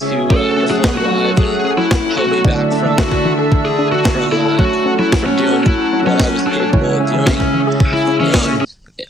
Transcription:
Already playing: C#3 G#3 C#4 E4 G#4 C#5 E5
0.30 F#3 A3 C#4 F#4 A4 C#5 F#5, kick
0.57 C#4
0.70 F#3 G#4
0.84 F#4, kick, snare
0.97 F#4
1.11 F#3
1.24 A4
1.37 F#3 G#4, kick
1.64 C#4
1.78 F#3 E4
1.91 F#4, kick, snare
2.18 F#4 A4
2.31 A4
2.45 D3 E3 A3 D4 E4 A4 D5 E5, kick
2.72 D4
2.85 E3
2.98 E4 F#4, kick, snare
3.11 kick, snare
3.25 E3
3.39 A4
3.52 E3, kick
3.65 G#4
3.79 D4
3.92 E3 F#4
4.05 E4, kick, snare
4.32 E4 A4
4.45 A4
4.59 F#3 A3 C#4 F#4 C#5 F#5, kick
4.86 C#4
4.99 F#3 E4
5.12 F#4, kick, snare
5.26 C#4
5.39 F#3
5.53 A4
5.66 F#3 E4, kick
5.93 C#4
6.06 F#3 C#4
6.20 F#4, kick, snare
6.46 D4 A4
6.60 A4
6.73 C#3 E3 G#3 C#4 E4 G#4 C#5 E5, kick
7.00 C#4
7.14 E3
7.26 C#4 E4, kick, snare
7.40 kick, snare
7.54 E3
7.67 G#4
7.80 E3, kick
7.94 E4
8.07 C#4
8.20 E3 C#4
8.34 E4, kick, snare
8.60 C#4 G#4

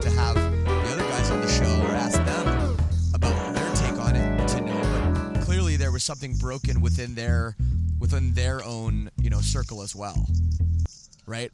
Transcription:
0.02 E1 G#4, cajon slap, tambourine
0.23 D#1, cajon bass
0.34 E1 E4 G#4, cajon bass, tambourine
0.52 A#4
0.65 G#3 D4 F#4 G4 B4, cajon slap, tambourine
0.88 cajon slap
0.97 G#3 D4 F#4 G#4 B4 D5, cajon slap, tambourine
1.18 G#1 G#3 D4 F#4 B4
1.29 F#3 G#3 D4 G#4 B4, cajon slap, tambourine
1.49 B1 D5, cajon bass, cajon slap
1.61 E2 G4 E5, cajon slap, tambourine
1.81 G#3 D4 F#4 G#4 B4
1.94 D5, muted fingered electric bass stroke
2.13 E2 G#3 D4 E4 F#4 C#5 E5, cajon bass, cajon slap
2.25 F#3 G#3 D4 F#4 B4, cajon slap, tambourine
2.45 B1 G#3 D4 E4 F#4 C#5
2.58 E1, cajon slap, tambourine
2.79 D#1, cajon bass
2.90 E1, cajon slap, tambourine
3.11 cajon slap
3.22 F#3 G#3 D4 F#4 B4, cajon bass, tambourine
3.45 cajon slap
3.54 G#3 D4 F#4 B4, cajon slap, tambourine
3.73 G#1 G#3 D4 F#4 C#5
3.88 cajon slap, tambourine
4.07 B1, cajon bass, cajon slap
4.18 G#1 E5, cajon slap, tambourine
4.39 G#3 D4 F#4 B4 D5, cajon bass
4.52 cajon bass, tambourine
4.60 A#4
4.70 G#3 D4 F#4 B4, cajon slap
4.81 G#1 G#3 D4 F#4 G#4 C#5, cajon slap, tambourine
5.02 E1 E4
5.15 cajon bass, tambourine
5.35 G1, cajon bass
5.48 E1
6.32 G#1
6.64 B1
6.77 E2
7.09 muted fingered electric bass stroke
7.27 E2
7.59 B1
7.72 E1
7.91 D#1
8.03 E1
8.87 G#1
9.18 B1
9.32 G#1
10.16 G#1
10.28 E1
10.47 D#1
10.60 E1

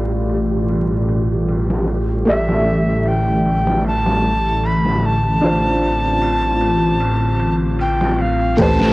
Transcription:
Already playing: A1 B2 G3 A3 F4 G4 B4 D5
0.11 ride
0.29 ride
0.69 ride
1.09 ride
1.48 ride
1.70 snare
1.88 ride
2.08 ride
2.25 A1 D3 A3 E4 G4 D5 E5, ride
2.30 E5
2.49 snare
2.66 ride
3.06 G5, ride
3.45 ride
3.67 snare
3.84 A5, ride
4.06 snare
4.24 ride
4.63 B5, ride
4.86 snare
5.03 A5, ride
5.24 ride
5.41 A1 C4 D4 F4, ride
5.45 C5
5.82 open hi-hat
6.21 ride
6.42 ride
6.61 ride
7.00 ride
7.40 ride
7.79 G5, ride
8.01 snare
8.18 F5, ride
8.39 ride
8.57 A1 C3 A3 G4 B4, kick, ride
8.61 C5 A5
8.80 snare

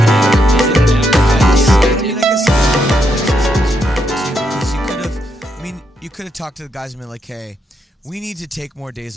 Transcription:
Already playing: A4 B4 C#5
0.06 G2 A3 B3 D4 G4 A4, low bongo, shaker
0.22 B4, shaker
0.33 B3 D4 G4 A4 D5, finger snap, kick, cross-stick, low conga, shaker
0.49 shaker
0.59 B4, finger snap, cross-stick, shaker
0.75 B3 D4 G4 A4 D5, finger snap, kick, cross-stick, mid tom, high bongo, shaker
0.87 high bongo, shaker
1.03 B4, shaker
1.13 G2 B3 D4 G4 A4, finger snap, kick, cross-stick, clap, mid tom, open hi-hat, low bongo, shaker
1.29 A4, shaker
1.40 F#2 B3 D4 G4 A4, kick, low conga, shaker
1.56 shaker
1.67 G2, kick, low conga, shaker
1.82 B2 B3 D4 G4 A4, finger snap, cross-stick, low bongo, shaker
2.23 E5
2.47 D2 C#3 A3 E4 F#4 A4 D5, finger snap, kick, cross-stick, crash, downlifter, low conga, shaker
2.63 D5, shaker
2.74 B4, finger snap, cross-stick, shaker
2.89 D2 C#4 E4 F#4 A4 D5, finger snap, kick, cross-stick, low bongo, shaker
3.01 A4, high bongo, shaker
3.17 shaker
3.27 C#2 C#4 E4 F#4 A4 C#5, finger snap, kick, cross-stick, shaker
3.44 C#5, high bongo, shaker
3.55 C#4 E4 F#4 A4 C#5, kick, low conga, shaker
3.70 shaker
3.81 D2 B4, kick, low conga, shaker
3.96 C#4 E4 F#4 A4, finger snap, cross-stick, low bongo, shaker
4.08 F#2 A4, high bongo, shaker
4.25 shaker
4.35 G2 A3 B3 D4 G4 A4 E5, low bongo, shaker
4.51 shaker
4.61 B3 D4 G4 A4, finger snap, kick, cross-stick, low conga
4.78 D5
4.88 B4 D5, finger snap, cross-stick
5.04 B3 D4 G4 A4, finger snap, kick, cross-stick, low bongo
5.16 A4, high bongo
5.42 G2 B3 D4 G4 A4 E5, finger snap, kick, cross-stick
5.58 D5, high bongo
5.69 B3 D4 G4 A4 D5, kick, low conga
5.96 G2 B4, kick, low conga
6.11 B3 D4 G4 A4, finger snap, cross-stick, low bongo
6.23 F#2 A4, high bongo
6.50 G2 G4, low bongo

